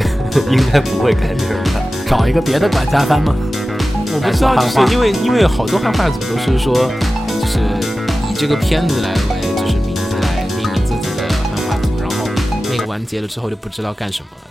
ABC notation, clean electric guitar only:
X:1
M:4/4
L:1/16
Q:"Swing 16ths" 1/4=112
K:F#dor
V:1 name="Clean electric guitar"
F f z B z f z f z4 C f F c | G g z c z g z g z4 D g G d | B b z d z b z b z4 F b B f | A a z d z a z a z4 E a A e |
F f z B z f z f z4 C f F c | G g z c z g z g z4 D g G d |]